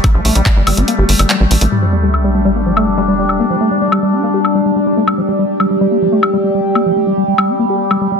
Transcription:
Already playing: synth drone G3 A3
0.04 acid bass A#3, kick, closed hi-hat, high woodblock
0.14 analog synth bass A#1, acid bass F3
0.25 analog synth bass A#1, acid bass A3, open hi-hat
0.35 analog synth bass A#1, acid bass G3, closed hi-hat
0.46 acid bass G3, kick, clap, closed hi-hat
0.56 analog synth bass G1, acid bass G3
0.67 analog synth bass G1, acid bass G3, open hi-hat, high woodblock
0.77 analog synth bass G1, acid bass D4, closed hi-hat
0.88 acid bass A#3, closed hi-hat
0.98 analog synth bass G1, acid bass G4
1.09 analog synth bass G1, open hi-hat
1.19 analog synth bass G1, acid bass G3, closed hi-hat, high woodblock
1.30 acid bass G3, clap, closed hi-hat
1.40 analog synth bass A1, acid bass G3
1.51 analog synth bass A1, acid bass G3, open hi-hat
1.61 analog synth bass A1, acid bass A3, closed hi-hat
1.72 acid bass G3, synth drone G3 D4, sub drop
1.82 acid bass F3
1.93 acid bass G3
2.03 acid bass G3
2.14 high woodblock
2.24 acid bass G3
2.35 acid bass G3
2.45 acid bass G3
2.56 acid bass A#3
2.66 acid bass F3
2.77 acid bass A3, high woodblock
2.87 acid bass G3
2.98 acid bass G3
3.08 acid bass G3
3.19 acid bass G3
3.29 high woodblock
3.40 acid bass A#3
3.50 acid bass F3
3.61 acid bass A3
3.71 acid bass G3
3.82 acid bass G3
3.92 acid bass G3, high woodblock
4.03 acid bass G3
4.13 acid bass D4
4.24 acid bass A#3
4.34 acid bass G4
4.45 high woodblock
4.55 acid bass G3
4.65 acid bass G3
4.76 acid bass G3
4.86 acid bass G3
4.97 acid bass A3
5.07 acid bass G3, synth drone G4, high woodblock
5.18 acid bass F3
5.28 acid bass G3
5.39 acid bass G3
5.60 acid bass G3, high woodblock
5.70 acid bass G3
5.81 acid bass G3
5.91 acid bass A#3
6.02 acid bass F3
6.12 acid bass A3
6.23 acid bass G3, high woodblock
6.33 acid bass G3
6.44 acid bass G3
6.54 acid bass G3
6.75 acid bass A#3, high woodblock
6.86 acid bass F3
6.96 acid bass A3
7.07 acid bass G3
7.17 acid bass G3
7.28 acid bass G3
7.38 acid bass G3, high woodblock
7.49 acid bass D4
7.59 acid bass A#3
7.70 acid bass G4
7.91 acid bass G3, high woodblock
8.01 acid bass G3
8.12 acid bass G3

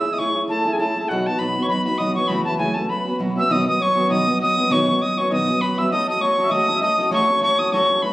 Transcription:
Already playing: accordion E5, tin whistle E6
0.04 steel-string acoustic guitar C#4 E4 G#4
0.12 accordion D#5, tin whistle D#6
0.18 steel-string acoustic guitar A3 C#4 E4 G#4, accordion C#5, tin whistle C#6
0.34 steel-string acoustic guitar C#4 E4 G#4
0.48 steel-string acoustic guitar A3 C#4 E4 G#4, accordion A4, tin whistle A5
0.65 steel-string acoustic guitar C#4 E4 G#4
0.72 accordion G#4, tin whistle G#5
0.79 steel-string acoustic guitar A3 C#4 E4 G#4, accordion A4, tin whistle A5
0.89 accordion A4
0.96 steel-string acoustic guitar C#4 E4 G#4, accordion A4
1.09 steel-string acoustic guitar B2 F#3 B3 D#4 F#4, accordion F#4, tin whistle F#5
1.19 accordion F#4
1.26 steel-string acoustic guitar B3 D#4 F#4, accordion F#4, tin whistle A5
1.38 steel-string acoustic guitar B2 F#3 B3 D#4 F#4, accordion B4, tin whistle B5
1.55 steel-string acoustic guitar B3 D#4 F#4
1.63 accordion C#5, tin whistle C#6
1.69 steel-string acoustic guitar F#3 B3 D#4 F#4, accordion B4, tin whistle B5
1.85 steel-string acoustic guitar B3 D#4 F#4, accordion B4, tin whistle B5
1.98 steel-string acoustic guitar B2 F#3 B3 D#4 F#4, accordion D#5, tin whistle D#6
2.15 steel-string acoustic guitar B3 D#4 F#4, accordion C#5, tin whistle C#6
2.28 steel-string acoustic guitar F#2 C#3 E3 A3 C#4 F#4, accordion B4, tin whistle B5
2.45 steel-string acoustic guitar E3 A3 C#4 F#4, tin whistle A5
2.58 steel-string acoustic guitar F#2 C#3 E3 A3 C#4 F#4, accordion G#4, tin whistle G#5
2.74 steel-string acoustic guitar E3 A3 C#4 F#4, accordion A4, tin whistle A5
2.88 steel-string acoustic guitar F#3 B3 C#4 F#4, accordion B4, tin whistle B5
3.00 accordion B4
3.05 steel-string acoustic guitar B3 C#4 F#4
3.10 accordion B4
3.19 steel-string acoustic guitar B2 F#3 B3 C#4 F#4
3.36 steel-string acoustic guitar B3 C#4 F#4, accordion E5, tin whistle E6
3.49 steel-string acoustic guitar B2 D#3 F#3 B3 C#4 F#4, accordion D#5, tin whistle D#6
3.66 steel-string acoustic guitar F#3 B3 C#4 F#4, accordion D#5, tin whistle D#6
3.79 steel-string acoustic guitar F#3 B3 C#4 F#4, accordion C#5, tin whistle C#6
3.95 steel-string acoustic guitar F#3 B3 C#4 F#4
4.09 steel-string acoustic guitar B2 D#3 F#3 B3 C#4 F#4, accordion D#5, tin whistle D#6
4.27 steel-string acoustic guitar F#3 B3 C#4
4.39 steel-string acoustic guitar F#3 B3 C#4 F#4, accordion D#5, tin whistle D#6
4.57 steel-string acoustic guitar F#3 B3 C#4 F#4
4.70 steel-string acoustic guitar B2 D#3 F#3 B3 C#4 F#4, accordion C#5, tin whistle C#6
4.87 steel-string acoustic guitar F#3 B3 C#4 F#4, accordion C#5
5.01 steel-string acoustic guitar F#3 B3 C#4 F#4, accordion D#5, tin whistle D#6
5.17 steel-string acoustic guitar F#3 B3 C#4 F#4, accordion C#5, tin whistle C#6
5.30 steel-string acoustic guitar B2 D#3 F#3 B3 C#4 F#4, accordion D#5, tin whistle D#6
5.48 steel-string acoustic guitar F#3 B3 C#4 F#4
5.61 steel-string acoustic guitar F#3 B3 C#4 F#4, accordion B4, tin whistle B5
5.78 steel-string acoustic guitar F#3 B3 C#4 F#4, accordion E5, tin whistle E6
5.90 steel-string acoustic guitar A3 C#4 F#4 A4, accordion D#5, tin whistle D#6
6.07 steel-string acoustic guitar C#4 F#4 A4, accordion D#5, tin whistle D#6
6.20 steel-string acoustic guitar A3 C#4 F#4 A4, accordion C#5, tin whistle C#6
6.38 steel-string acoustic guitar C#4 F#4 A4
6.43 accordion E5
6.49 steel-string acoustic guitar A3 C#4 F#4 A4, accordion D#5, tin whistle D#6
6.68 steel-string acoustic guitar C#4 F#4 A4
6.74 accordion E5
6.81 steel-string acoustic guitar A3 C#4 F#4 A4, accordion D#5, tin whistle D#6
6.98 steel-string acoustic guitar C#4 F#4 A4
7.11 steel-string acoustic guitar A3 C#4 F#4 A4, accordion C#5, tin whistle C#6
7.22 accordion C#5
7.28 steel-string acoustic guitar C#4 F#4 A4
7.33 accordion C#5
7.41 steel-string acoustic guitar A3 C#4 F#4 A4, accordion C#5, tin whistle C#6
7.58 steel-string acoustic guitar C#4 F#4 A4, tin whistle D#6
7.72 steel-string acoustic guitar A3 C#4 F#4 A4, accordion C#5, tin whistle C#6
7.89 steel-string acoustic guitar C#4 F#4 A4
8.02 steel-string acoustic guitar A3 C#4 F#4 A4, accordion B4, tin whistle B5

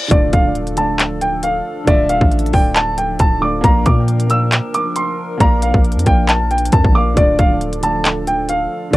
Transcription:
Already playing: reverse cymbal
0.08 808-style bass D1, grand piano D3 A3 F4 D5, analog synth pad F3 D4 A4, kick, closed hi-hat, impact
0.13 grand piano D5
0.33 808-style bass D1, grand piano F5, kick, closed hi-hat
0.42 grand piano D3 A3 F4
0.48 grand piano D5
0.55 closed hi-hat
0.67 closed hi-hat
0.75 grand piano D3 A3 F4 A5, closed hi-hat
0.80 grand piano D5
0.99 clap, closed hi-hat
1.21 grand piano G5, closed hi-hat
1.43 grand piano F5, closed hi-hat
1.85 808-style bass D1, grand piano D3 A3 F4 D5, kick, closed hi-hat
1.90 grand piano E5
2.09 grand piano F5, closed hi-hat
2.18 808-style bass A1, grand piano D3 A3 F4, kick
2.23 grand piano D5
2.32 closed hi-hat
2.39 closed hi-hat
2.46 closed hi-hat
2.51 808-style bass D1, grand piano D3 A3 F4 G5, kick, open hi-hat
2.56 grand piano D5
2.76 grand piano A5, clap, closed hi-hat
2.98 grand piano G5, closed hi-hat
3.19 808-style bass D1, grand piano A5, kick, closed hi-hat
3.39 grand piano D3 A3 F4 D6
3.44 grand piano D5
3.61 808-style bass A#1, grand piano A#3 A#4 D5 A#5, analog synth pad D4 A#4, kick, closed hi-hat
3.66 grand piano F5
3.86 808-style bass A#2, grand piano D6, kick, closed hi-hat
3.94 grand piano A#3 A#4 D5
4.00 grand piano G5
4.08 closed hi-hat
4.20 closed hi-hat
4.27 grand piano A#3 A#4 D5 E6, closed hi-hat
4.32 grand piano F5
4.52 clap, closed hi-hat
4.74 grand piano D6, closed hi-hat
4.96 grand piano C6, closed hi-hat
5.38 808-style bass A#1, grand piano A#3 A#4 D5 A#5, kick, closed hi-hat
5.43 grand piano F5
5.62 grand piano F5, closed hi-hat
5.71 808-style bass A#1, grand piano A#3 A#4 D5, kick
5.77 grand piano F5
5.85 closed hi-hat
5.92 closed hi-hat
5.96 808-style bass F2, closed hi-hat
6.04 808-style bass A#1, grand piano A#3 A#4 D5 G5, kick, closed hi-hat
6.09 grand piano F5
6.29 grand piano A5, clap, closed hi-hat
6.51 grand piano G5, closed hi-hat
6.58 closed hi-hat
6.65 closed hi-hat
6.72 808-style bass F2, grand piano A5, kick, closed hi-hat
6.84 808-style bass A#1, kick
6.92 grand piano A#3 A#4 D5 D6
6.98 grand piano F5
7.14 808-style bass D1, grand piano D3 A3 F4 D5, analog synth pad A4, kick, closed hi-hat
7.19 grand piano D5
7.39 808-style bass D1, grand piano F5, kick, closed hi-hat
7.48 grand piano D3 A3 F4
7.53 grand piano D5
7.61 closed hi-hat
7.73 closed hi-hat
7.81 grand piano D3 A3 F4 A5, closed hi-hat
7.86 grand piano D5
8.05 clap, closed hi-hat
8.27 grand piano G5, closed hi-hat
8.49 grand piano F5, closed hi-hat
8.91 grand piano D3 A3

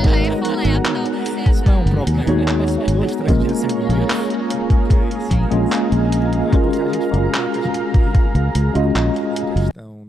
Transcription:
Already playing: fingered electric bass G#1, tine electric piano G#3 B3 D#4 F#4 C#5, analog synth pad B3 G#4 F#5 A#5
0.03 tine electric piano G#3 B3 D#4 F#4 A#4, kick, closed hi-hat
0.25 closed hi-hat
0.45 closed hi-hat
0.65 fingered electric bass G#1, closed hi-hat
0.85 clap, closed hi-hat
1.06 closed hi-hat
1.26 closed hi-hat
1.46 kick, closed hi-hat
1.66 kick, closed hi-hat
1.86 fingered electric bass F#1, closed hi-hat
2.07 fingered electric bass D#2, closed hi-hat
2.26 fingered electric bass D#2, tine electric piano G#3 B3 D#4 F#4 C#5, closed hi-hat
2.48 clap, closed hi-hat
2.68 closed hi-hat
2.88 fingered electric bass G#1, closed hi-hat
3.09 closed hi-hat
3.27 fingered electric bass A#1, tine electric piano G#3 A#3 C#4 F4 A#4, analog synth pad C#5 F5 A#5, kick, closed hi-hat
3.49 closed hi-hat
3.69 closed hi-hat
3.89 fingered electric bass A#1, closed hi-hat
4.10 clap, closed hi-hat
4.30 closed hi-hat
4.50 closed hi-hat
4.70 kick, closed hi-hat
4.90 kick, closed hi-hat
5.11 closed hi-hat
5.31 fingered electric bass A#1, kick, closed hi-hat
5.50 fingered electric bass A#1, tine electric piano G#3 A#3 C#4 F4 D#5, closed hi-hat
5.72 clap, closed hi-hat
5.92 fingered electric bass A#1, closed hi-hat
6.12 closed hi-hat
6.33 closed hi-hat
6.52 tine electric piano G#3 C#4 F4 F#4 A#4, kick, closed hi-hat
6.73 closed hi-hat
6.93 closed hi-hat
7.13 fingered electric bass F#1, closed hi-hat
7.34 clap, closed hi-hat
7.54 closed hi-hat
7.74 closed hi-hat
7.94 kick, closed hi-hat
8.15 kick, closed hi-hat
8.35 fingered electric bass C#2, closed hi-hat
8.55 fingered electric bass C#2, closed hi-hat
8.74 fingered electric bass C#2, tine electric piano G#3 C#4 F4 F#4 D#5, closed hi-hat
8.95 fingered electric bass A#1, clap, closed hi-hat
9.16 closed hi-hat
9.36 closed hi-hat
9.56 fingered electric bass F#1, closed hi-hat

